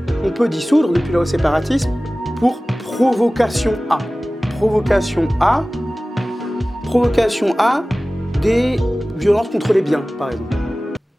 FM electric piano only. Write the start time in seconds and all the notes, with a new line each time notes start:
0.07 C#4 E4 G#4 A#4
1.81 B3 D#4 F#4 A#5
3.54 B3 E4 G#4 D#5
4.85 B3 D#4 F#4 A#5
7.02 C#4 E4 G#4 A#4
8.77 B3 D#4 F#4 A#4
10.51 B3 E4 G#4 D#5